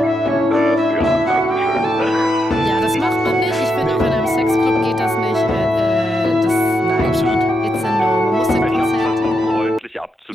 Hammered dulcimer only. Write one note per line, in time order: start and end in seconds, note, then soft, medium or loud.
0.00 0.32 D4 medium
0.00 0.78 E4 medium
0.00 1.26 F#4 medium
0.26 0.57 C#4 medium
0.51 4.24 D4 medium
0.78 1.01 E4 medium
1.02 3.50 E4 medium
1.26 1.57 F#4 medium
1.51 3.06 G4 medium
1.83 2.51 A4 medium
1.98 4.72 B4 medium
2.51 4.41 A4 medium
3.00 3.25 F#4 medium
3.25 3.73 F#4 medium
3.50 3.98 E4 medium
3.74 4.55 F#4 medium
3.99 5.32 E4 medium
4.42 7.34 A4 medium
4.49 5.05 G4 medium
4.99 6.45 F#4 medium
5.32 5.46 E4 medium
5.46 6.24 E4 medium
6.24 6.95 E4 medium
6.46 6.71 F#4 medium
6.72 7.23 F#4 medium
6.96 8.31 E4 medium
7.23 7.54 F#4 medium
7.48 8.05 G4 medium
7.83 9.47 A4 medium
7.99 8.49 F#4 medium
8.32 9.79 E4 medium
8.49 8.80 F#4 medium
8.74 9.79 G4 medium
9.47 9.79 A4 medium